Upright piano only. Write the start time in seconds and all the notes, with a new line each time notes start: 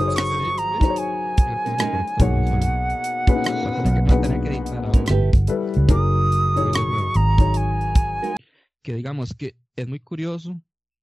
Already playing: A#4
0.00 F#3 D#4 G#4 C5
0.08 C#5
0.82 F#3 D#4 G#4 C5
0.90 C#5
2.20 B2 A#3 D#4 G#4 C#5
3.27 A#2 B2 C#4 G#4 B4
3.35 D#4
4.10 A#2 B2 D4 G#4 B4
4.17 D#4
5.48 G3 E4 A4 B4
5.88 F#3 D#4 G#4 A#4
6.56 F#3 D#4 G#4 C#5
7.39 F#3 D#4 G#4 C#5